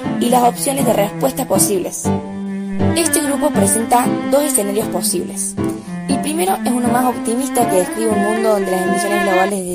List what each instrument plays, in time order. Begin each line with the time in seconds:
0.04 nylon-string guitar D3 F3 A3 D4 E4, cello A3
0.31 cello F3
0.56 cello E3
0.79 nylon-string guitar D3 F3 A3 D4 E4
1.54 nylon-string guitar D3 F3 A3 D4 E4
2.04 nylon-string guitar G2 D3 G3 A#3 D4 A4, cello G3
2.79 nylon-string guitar G2 D3 G3 A#3 D4 A4, cello E4
3.06 cello D4
3.29 cello C4
3.54 nylon-string guitar G2 D3 G3 A#3 D4 A4, cello D4
3.80 cello C4
4.04 nylon-string guitar C3 E3 A3 C4 E4
4.80 nylon-string guitar C3 E3 A3 C4 E4, cello A3
5.05 cello G3
5.57 nylon-string guitar C3 E3 A3 C4 E4
5.85 cello F3
6.09 nylon-string guitar D3 A3 D4 F4, cello G3
6.48 cello A3
6.85 nylon-string guitar D3 A3 D4 F4, cello A#3
7.12 cello C4
7.38 cello C4
7.61 nylon-string guitar D3 A3 D4 F4, cello D4
7.88 cello E4
8.11 nylon-string guitar G3 B3 F4, cello F4
8.36 cello G4
8.56 cello G4
8.62 cello F4
8.85 nylon-string guitar G3 B3 F4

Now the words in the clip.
y las opciones de respuesta posibles. Este grupo presenta dos escenarios posibles. El primero es uno más optimista que describe un mundo donde las emisiones globales de